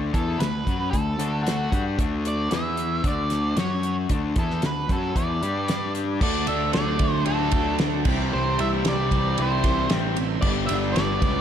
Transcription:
Already playing: D2 D3 A3 D4
0.13 E2 E3 B3 E4 A4, kick, closed hi-hat
0.39 D2 D3 A3 B4, snare, closed hi-hat
0.66 F#2 F#3 C#4 F#4, kick, closed hi-hat
0.90 D2 D3 A3 A4, kick, closed hi-hat
1.19 D2 D3 A3 D4, closed hi-hat
1.43 F#4, closed hi-hat
1.48 snare
1.72 G2 G3 D4 G4, kick, closed hi-hat
1.98 D2 D3 A3 D4, kick, closed hi-hat
2.25 D5, closed hi-hat
2.51 E2 E3 B3 E4 E5, snare, closed hi-hat
2.77 closed hi-hat
3.04 D2 D3 A3 D4 D5, kick, closed hi-hat
3.30 snare, closed hi-hat
3.56 F#2 F#3 C#4 F#4 C#5, snare, closed hi-hat
3.83 closed hi-hat
4.09 D2 D3 A3 D4, kick, closed hi-hat
4.36 E2 E3 B3 E4 A4, kick, closed hi-hat
4.51 snare
4.62 D2 D3 A3 B4, snare, closed hi-hat
4.89 F#2 F#3 C#4 F#4 A4, kick, closed hi-hat
5.16 E2 E3 B3 E4 D5, kick, closed hi-hat
5.42 G2 G3 D4 G4, closed hi-hat
5.68 snare, closed hi-hat
5.95 closed hi-hat
6.21 D2 D3 A3 D4 F#4 D5, kick, crash
6.47 D2 D4 E5, ride
6.73 D2 F#3 D5, snare, ride
6.99 D2 A3, kick, ride
7.26 D2 D4 A4, ride
7.51 D2 F#3, kick, ride
7.78 D2 A3, snare, ride
8.04 C2 C3 E3 G3 C4 E4 G4 E5, kick, crash
8.09 G4
8.32 C2 C3 C5
8.58 C2 E4 E5, ride
8.85 C2 G3 D5, snare, ride
9.11 C2 C4, kick, ride
9.38 C2 E4, ride
9.42 C5
9.64 C2 G3, kick, snare, ride
9.89 A1 C3 E3 G3 C4 G4, snare, ride
10.17 C3, ride
10.42 G1 G2 D3 G3 B3 D4 G4 D5, kick, crash
10.66 G1 D4 E5, ride
10.93 G1 D5, ride
10.97 G3, snare
11.22 C#2 B3, kick, ride

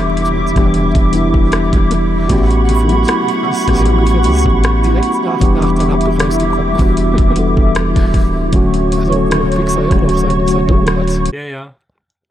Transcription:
Already playing: E1 E3 G3 B3 D4 E4 G4 E5 D6
0.17 closed hi-hat
0.54 E1 E3 G3 B3 D4, kick, cross-stick, closed hi-hat
0.59 G4
0.74 closed hi-hat
0.95 E1, kick, closed hi-hat
1.11 E3 G3 B3 D4, closed hi-hat
1.15 E4
1.34 E1, kick
1.52 cross-stick, closed hi-hat
1.73 E1, kick, closed hi-hat
1.91 closed hi-hat
2.28 A1 A3 B3 C#4 F#4 F#5 B5 C#6, kick, closed hi-hat
2.33 G4
2.51 closed hi-hat
2.69 closed hi-hat
2.89 F#3 A3 B3 C#4, closed hi-hat
2.93 F#4
3.08 cross-stick, closed hi-hat
3.28 closed hi-hat
3.67 A1 A3 B3 C#4 F#4, kick, cross-stick, closed hi-hat
3.71 G4
3.86 closed hi-hat
4.07 closed hi-hat
4.23 C#2 A3 B3 C#4 F#4, closed hi-hat
4.27 G4
4.46 A1, kick
4.64 cross-stick, closed hi-hat
4.84 closed hi-hat
5.03 closed hi-hat
5.40 E1 E3 G3 B3 D4 G4 E5 D6, kick, closed hi-hat
5.62 closed hi-hat
5.80 closed hi-hat
6.01 closed hi-hat
6.20 cross-stick, closed hi-hat
6.40 closed hi-hat
6.78 E1 E3 G3 B3 D4, kick, closed hi-hat
6.82 F#4
6.97 closed hi-hat
7.18 E1, kick, closed hi-hat
7.35 E3 G3 B3 D4 A4, closed hi-hat
7.57 E1, kick
7.75 cross-stick, closed hi-hat
7.96 D1, kick, closed hi-hat
8.14 kick, closed hi-hat
8.52 D1 D3 F#3 A3 C#4 F#4 C#5 C#6, kick, closed hi-hat
8.56 F#4
8.74 closed hi-hat
8.92 closed hi-hat
9.12 D3 F#3 A3 C#4 A4, closed hi-hat
9.31 cross-stick, closed hi-hat
9.52 closed hi-hat
9.90 D1 D3 F#3 A3 C#4 F#4, kick, cross-stick, closed hi-hat
10.09 closed hi-hat
10.30 closed hi-hat
10.47 D3 F#3 A3 C#4 F#4, closed hi-hat
10.69 D1, kick
10.87 cross-stick, closed hi-hat
11.07 closed hi-hat
11.26 closed hi-hat

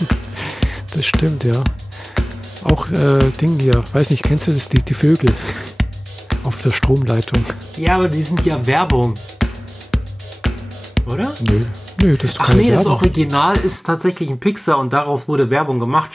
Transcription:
0.11 kick, snare, clap, shaker
0.24 closed hi-hat, shaker
0.37 open hi-hat, shaker
0.50 closed hi-hat, shaker
0.63 kick, shaker
0.75 closed hi-hat, shaker
0.88 open hi-hat, shaker
1.01 closed hi-hat, shaker
1.14 kick, snare, clap, shaker
1.27 closed hi-hat, shaker
1.40 open hi-hat, shaker
1.53 closed hi-hat, shaker
1.66 kick, shaker
1.79 closed hi-hat, shaker
1.92 open hi-hat, shaker
2.04 closed hi-hat, shaker
2.17 kick, snare, clap, shaker
2.30 closed hi-hat, shaker
2.43 open hi-hat, shaker
2.56 closed hi-hat, shaker
2.69 kick, shaker
2.82 closed hi-hat, shaker
2.95 open hi-hat, shaker
3.08 closed hi-hat, shaker
3.21 kick, snare, clap, shaker
3.34 closed hi-hat, shaker
3.47 open hi-hat, shaker
3.60 closed hi-hat, shaker
3.73 kick, shaker
3.86 closed hi-hat, shaker
3.99 open hi-hat, shaker
4.11 closed hi-hat, shaker
4.24 kick, snare, clap, shaker
4.37 closed hi-hat, shaker
4.50 open hi-hat, shaker
4.63 closed hi-hat, shaker
4.76 kick, shaker
4.89 closed hi-hat, shaker
5.02 open hi-hat, shaker
5.15 closed hi-hat, shaker
5.28 kick, snare, clap, shaker
5.41 closed hi-hat, shaker
5.54 open hi-hat, shaker
5.67 closed hi-hat, shaker
5.80 kick, shaker
5.93 closed hi-hat, shaker
6.06 open hi-hat, shaker
6.18 closed hi-hat, shaker
6.31 kick, snare, clap, shaker
6.44 closed hi-hat, shaker
6.57 open hi-hat, shaker
6.70 closed hi-hat, shaker
6.83 kick, shaker
6.96 closed hi-hat, shaker
7.09 open hi-hat, shaker
7.22 closed hi-hat, shaker
7.35 kick, snare, clap, shaker
7.48 closed hi-hat, shaker
7.61 open hi-hat, shaker
7.74 closed hi-hat, shaker
7.87 kick, shaker
8.00 closed hi-hat, shaker
8.13 open hi-hat, shaker
8.25 closed hi-hat, shaker
8.38 kick, snare, clap, shaker
8.51 closed hi-hat, shaker
8.64 open hi-hat, shaker
8.77 closed hi-hat, shaker
8.90 kick, shaker
9.03 closed hi-hat, shaker
9.16 open hi-hat, shaker
9.29 closed hi-hat, shaker
9.42 kick, snare, clap, shaker
9.55 closed hi-hat, shaker
9.68 open hi-hat, shaker
9.81 closed hi-hat, shaker
9.93 kick, shaker
10.06 closed hi-hat, shaker
10.19 open hi-hat, shaker
10.32 closed hi-hat, shaker
10.45 kick, snare, clap, shaker
10.58 closed hi-hat, shaker
10.71 open hi-hat, shaker
10.84 closed hi-hat, shaker
10.97 kick, shaker
11.10 closed hi-hat, shaker
11.23 open hi-hat, shaker
11.36 closed hi-hat, shaker
11.48 kick, snare, clap, shaker
11.62 closed hi-hat, shaker
11.74 open hi-hat, shaker
11.88 closed hi-hat, shaker
12.00 kick, shaker
12.13 closed hi-hat, shaker
12.26 open hi-hat, shaker
12.39 closed hi-hat, shaker
12.52 kick, snare, clap, shaker
12.65 closed hi-hat, shaker
12.78 open hi-hat, shaker
12.91 closed hi-hat, shaker
13.04 kick, shaker
13.17 closed hi-hat, shaker
13.30 open hi-hat, shaker
13.43 closed hi-hat, shaker
13.55 kick, snare, clap, shaker
13.69 closed hi-hat, shaker

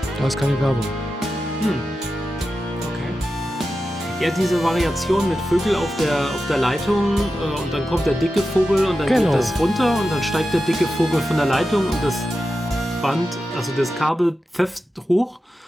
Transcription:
0.02 G#1 G#3 A#3 D#4 G#4, kick, closed hi-hat
0.08 G#4 C5
0.41 G#3 A#3 D#4 G#4, closed hi-hat
0.46 C5
0.81 G#3 A#3 D#4 G#4 C5, closed hi-hat
1.21 D#2 G#3 A#3 D#4 G#4 A#4, snare, closed hi-hat
1.26 D5
1.60 G#3 A#3 D#4 G#4, closed hi-hat
1.66 A#4 D5
1.99 A#3 D#4 G#4, closed hi-hat
2.04 G#1 A#4 D5
2.39 A#1 A#2 D3 F3 A#3 D4 A#4, kick, closed hi-hat
2.43 A#2 A#4
2.80 D3 F3 A#3 D4 A#4, closed hi-hat
3.20 F3 A#3 D4 A#4 A5, kick, closed hi-hat
3.60 F2 A#2 D3 F3 A#3 D4 F4 A#4 G5, snare, closed hi-hat
3.99 F3 A#3 D4 A#4 F5, closed hi-hat
4.39 A#1 F3 A#3 D4 A#4 D5, closed hi-hat
4.78 F1 F2 F3 A#3 C4 F4 A#4 C5 F5, kick, closed hi-hat, tambourine
5.19 F3 A#3 C4 F4 A4 C5 F5, closed hi-hat
5.57 F3 A#3 C4 F4 G4 A#4 C5, closed hi-hat
5.62 F5
5.98 C2 F3 C4 F4 A#4, snare, closed hi-hat, tambourine
6.38 F3 C4 F4 A#4 C5 F5, closed hi-hat, tambourine
6.42 A#4
6.78 F1 A#3 C4 F4 A#4 C5 F5, closed hi-hat
7.17 E1 E3 G3 C4 E4 G4 C5 E5, kick, closed hi-hat, tambourine
7.57 E3 E4 G4 C5 E5, closed hi-hat
7.62 C4
7.97 G3 C4 E4 G4 C5 E5, kick, closed hi-hat
8.36 G1 E3 G3 C4 E4 G4, snare, closed hi-hat, tambourine
8.76 G3 C4 E4 C5 E5 G#5, closed hi-hat, tambourine
9.14 G1 G3 E4 C5 E5, closed hi-hat
9.19 C4
9.53 G#1 G#3 A#3 D#4 G#4 A#4 D#5, kick, closed hi-hat, tambourine
9.57 D#4 A#4
9.94 G#3 A#3 D#4 G#4 A#4 D#5, closed hi-hat
10.33 G#3 A#3 D#4 G#4 A#4 D#5, closed hi-hat
10.37 A#4
10.73 D#2 A#3 D#4 G#4 A#4, snare, closed hi-hat, tambourine
10.77 G#3
11.12 G#3 G#4 A#4 D#5 F5, closed hi-hat, tambourine
11.16 A#3 D#4 A#4
11.52 A1 D#4 G#4 A#4 D#5, closed hi-hat
11.58 A#3
11.91 A#1 A#2 A#3 D4 F4 A#4 D5 G#5, kick, closed hi-hat, tambourine
11.96 D3 F3 A#3 D4 A#4
12.30 F4 A#4 D5 F5, closed hi-hat
12.35 F3 A#3 D4
12.70 F3 A#3 F4 A#4 D5 F5, kick, closed hi-hat, tambourine
12.75 D4 A#4
12.91 tambourine
13.11 A#2 D3 F3 A#3 D4 A#4
13.50 F3 A#3 D4 F4 A#4 D5
13.54 A#4
13.88 D4 F4 A#4 D5
13.92 F3 A#3

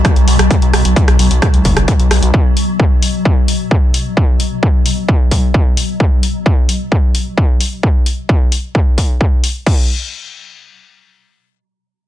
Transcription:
Already playing: B2 F#3
0.05 kick, cross-stick, closed hi-hat
0.16 B1, closed hi-hat
0.28 B1, open hi-hat
0.39 B1, cross-stick, closed hi-hat
0.51 kick, closed hi-hat
0.62 B1, closed hi-hat
0.73 B1, cross-stick, open hi-hat
0.85 B1, closed hi-hat
0.96 kick, closed hi-hat
1.08 B1, cross-stick, closed hi-hat
1.19 B1, open hi-hat
1.31 B1, closed hi-hat
1.42 kick, cross-stick, closed hi-hat
1.54 C#2, closed hi-hat
1.65 F#1, kick, open hi-hat
1.77 F#1, cross-stick, closed hi-hat
1.88 kick, closed hi-hat
2.00 B1, closed hi-hat
2.11 B1, cross-stick, open hi-hat
2.22 B1, closed hi-hat
2.34 kick
2.57 open hi-hat
2.80 kick
3.02 open hi-hat
3.25 kick
3.48 open hi-hat
3.71 kick
3.94 open hi-hat
4.17 kick
4.40 open hi-hat
4.63 kick
4.86 open hi-hat
5.09 kick
5.31 kick, open hi-hat
5.54 kick
5.77 open hi-hat
6.00 kick
6.23 open hi-hat
6.46 kick
6.69 open hi-hat
6.92 kick
7.15 open hi-hat
7.38 kick
7.61 open hi-hat
7.83 kick
8.06 open hi-hat
8.29 kick
8.52 open hi-hat
8.75 kick
8.98 kick, open hi-hat
9.21 kick
9.44 open hi-hat
9.66 kick, crash

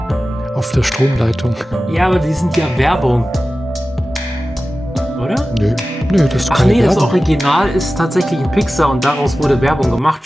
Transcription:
Already playing: F3 C4 A4 E5 F5 G5 A5 C6 E6
0.09 A#1 A#2 A3 C5 D5, kick
0.74 A#1, kick
0.91 finger snap, muted fingered electric bass stroke
1.15 F2
1.71 G2 A#2 A3 C5 D5
1.96 kick
2.13 A5, muted fingered electric bass stroke, kick
2.37 F2
2.53 E5, finger snap
2.77 A#1, kick
2.93 B1 A#2 A3 C5 D5 F5
3.33 C2 C3 E3 B3 D4 B4 D5 E5, kick, closed hi-hat
3.75 closed hi-hat
3.98 kick
4.15 finger snap, closed hi-hat
4.56 B1, closed hi-hat
4.95 B3 C4 D5 E5, kick, closed hi-hat
5.20 muted fingered electric bass stroke
5.37 B1, kick, closed hi-hat
5.78 finger snap, closed hi-hat
6.01 D2, kick
6.17 B1 B3 C4 D5 E5, closed hi-hat
6.57 C2 C3 B3 D5 G5, kick, closed hi-hat
7.00 closed hi-hat
7.22 C2, kick
7.40 finger snap, closed hi-hat
7.63 G1
7.81 closed hi-hat
8.19 B3 C4 D5 G5, closed hi-hat
8.45 muted fingered electric bass stroke, kick
8.61 B1, kick, closed hi-hat
9.02 finger snap, closed hi-hat
9.26 A1, kick
9.41 E1 C3 B3 D5 G5, closed hi-hat
9.82 F1 F3 C4 E4 A4 E5, kick, closed hi-hat

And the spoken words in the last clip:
auf der Stromleitung? Ja, aber die sind ja Werbung. Oder? Nö, nö, das ist Ach nee, Werbung. das Original ist tatsächlich ein Pixar und daraus wurde Werbung gemacht.